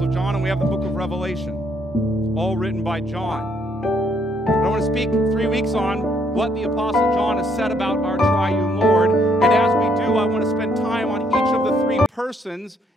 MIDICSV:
0, 0, Header, 1, 2, 480
1, 0, Start_track
1, 0, Tempo, 1307190
1, 224, Time_signature, 3, 2, 24, 8
1, 708, Tempo, 1276596
1, 1668, Tempo, 1242236
1, 3588, Tempo, 1273885
1, 4571, End_track
2, 0, Start_track
2, 0, Title_t, "Grand piano"
2, 0, Program_c, 0, 0
2, 0, Control_c, 0, 64, 127
2, 0, Note_on_c, 0, 36, 42
2, 0, Note_on_c, 0, 62, 28
2, 0, Note_on_c, 0, 64, 27
2, 0, Note_on_c, 0, 76, 61
2, 211, Note_off_c, 0, 64, 0
2, 212, Note_off_c, 0, 36, 0
2, 212, Note_off_c, 0, 62, 0
2, 223, Note_off_c, 0, 76, 0
2, 223, Note_on_c, 0, 74, 51
2, 230, Note_on_c, 0, 38, 39
2, 231, Control_c, 0, 64, 0
2, 292, Control_c, 0, 64, 127
2, 714, Note_on_c, 0, 45, 33
2, 1197, Note_on_c, 0, 77, 25
2, 1209, Note_on_c, 0, 81, 24
2, 1221, Note_on_c, 0, 86, 21
2, 1230, Note_on_c, 0, 88, 25
2, 1423, Note_off_c, 0, 74, 0
2, 1423, Note_on_c, 0, 79, 52
2, 1429, Note_on_c, 0, 67, 37
2, 1429, Note_on_c, 0, 74, 39
2, 1653, Note_off_c, 0, 67, 0
2, 1653, Note_off_c, 0, 74, 0
2, 1655, Note_off_c, 0, 77, 0
2, 1656, Note_off_c, 0, 38, 0
2, 1656, Note_off_c, 0, 81, 0
2, 1662, Note_on_c, 0, 81, 49
2, 1665, Note_off_c, 0, 79, 0
2, 1667, Note_off_c, 0, 86, 0
2, 1667, Note_on_c, 0, 38, 35
2, 1668, Note_on_c, 0, 69, 39
2, 1668, Note_on_c, 0, 76, 37
2, 1671, Note_off_c, 0, 45, 0
2, 1672, Note_off_c, 0, 88, 0
2, 1674, Control_c, 0, 64, 0
2, 1751, Control_c, 0, 64, 127
2, 1792, Note_on_c, 0, 62, 33
2, 1915, Note_on_c, 0, 57, 34
2, 1984, Note_off_c, 0, 62, 0
2, 2035, Note_on_c, 0, 62, 32
2, 2103, Note_off_c, 0, 57, 0
2, 2152, Note_on_c, 0, 59, 37
2, 2220, Note_off_c, 0, 62, 0
2, 2270, Note_on_c, 0, 62, 34
2, 2338, Note_off_c, 0, 59, 0
2, 2389, Note_on_c, 0, 57, 28
2, 2458, Note_off_c, 0, 62, 0
2, 2505, Note_on_c, 0, 62, 36
2, 2579, Note_off_c, 0, 57, 0
2, 2609, Note_off_c, 0, 76, 0
2, 2610, Note_off_c, 0, 69, 0
2, 2618, Note_on_c, 0, 83, 56
2, 2622, Note_off_c, 0, 81, 0
2, 2622, Note_on_c, 0, 71, 49
2, 2622, Note_on_c, 0, 77, 46
2, 2624, Note_on_c, 0, 59, 31
2, 2699, Note_off_c, 0, 62, 0
2, 2747, Note_on_c, 0, 62, 33
2, 2820, Note_off_c, 0, 59, 0
2, 2867, Note_on_c, 0, 60, 30
2, 2941, Note_off_c, 0, 62, 0
2, 2985, Note_on_c, 0, 62, 36
2, 2988, Note_off_c, 0, 60, 0
2, 3091, Note_off_c, 0, 77, 0
2, 3092, Note_off_c, 0, 71, 0
2, 3093, Note_off_c, 0, 38, 0
2, 3102, Note_on_c, 0, 86, 65
2, 3105, Note_off_c, 0, 83, 0
2, 3106, Note_off_c, 0, 62, 0
2, 3106, Note_on_c, 0, 74, 45
2, 3107, Note_on_c, 0, 81, 49
2, 3111, Note_on_c, 0, 43, 41
2, 3116, Control_c, 0, 64, 0
2, 3183, Control_c, 0, 64, 127
2, 3226, Note_on_c, 0, 62, 34
2, 3330, Note_off_c, 0, 74, 0
2, 3330, Note_off_c, 0, 81, 0
2, 3341, Note_on_c, 0, 81, 66
2, 3343, Note_off_c, 0, 86, 0
2, 3343, Note_on_c, 0, 76, 45
2, 3346, Note_on_c, 0, 69, 46
2, 3348, Note_on_c, 0, 57, 34
2, 3418, Note_off_c, 0, 62, 0
2, 3465, Note_on_c, 0, 62, 37
2, 3539, Note_off_c, 0, 57, 0
2, 3569, Note_off_c, 0, 76, 0
2, 3571, Note_off_c, 0, 69, 0
2, 3575, Note_on_c, 0, 83, 70
2, 3580, Note_on_c, 0, 77, 52
2, 3581, Note_on_c, 0, 71, 56
2, 3582, Note_on_c, 0, 59, 39
2, 3584, Note_off_c, 0, 81, 0
2, 3657, Note_off_c, 0, 62, 0
2, 3700, Note_on_c, 0, 62, 37
2, 3774, Note_off_c, 0, 59, 0
2, 3822, Note_on_c, 0, 57, 37
2, 3894, Note_off_c, 0, 62, 0
2, 3942, Note_on_c, 0, 62, 38
2, 4016, Note_off_c, 0, 57, 0
2, 4047, Note_off_c, 0, 71, 0
2, 4047, Note_off_c, 0, 77, 0
2, 4060, Note_off_c, 0, 83, 0
2, 4063, Note_on_c, 0, 59, 31
2, 4137, Note_off_c, 0, 62, 0
2, 4184, Note_on_c, 0, 62, 39
2, 4258, Note_off_c, 0, 59, 0
2, 4297, Note_on_c, 0, 84, 62
2, 4303, Note_on_c, 0, 72, 50
2, 4303, Note_on_c, 0, 79, 44
2, 4305, Note_on_c, 0, 60, 33
2, 4379, Note_off_c, 0, 62, 0
2, 4426, Note_off_c, 0, 60, 0
2, 4431, Note_on_c, 0, 62, 41
2, 4529, Note_off_c, 0, 72, 0
2, 4529, Note_off_c, 0, 79, 0
2, 4533, Note_off_c, 0, 43, 0
2, 4541, Note_off_c, 0, 84, 0
2, 4544, Note_on_c, 0, 86, 61
2, 4546, Note_on_c, 0, 74, 46
2, 4547, Note_on_c, 0, 81, 40
2, 4548, Note_off_c, 0, 62, 0
2, 4551, Note_on_c, 0, 43, 45
2, 4554, Control_c, 0, 64, 0
2, 4571, Note_off_c, 0, 43, 0
2, 4571, Note_off_c, 0, 74, 0
2, 4571, Note_off_c, 0, 81, 0
2, 4571, Note_off_c, 0, 86, 0
2, 4571, End_track
0, 0, End_of_file